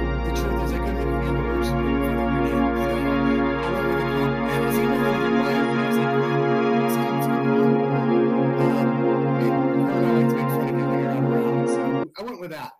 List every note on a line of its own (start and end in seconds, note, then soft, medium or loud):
0.00 6.40 A#1 medium
0.00 12.04 C#3 medium
0.00 12.04 A#3 medium
0.00 0.49 C4 medium
0.00 12.04 F4 medium
0.00 1.99 A#4 medium
0.26 6.45 C#4 medium
1.76 7.59 G#4 medium
6.79 12.04 C4 medium
7.57 12.04 A#4 medium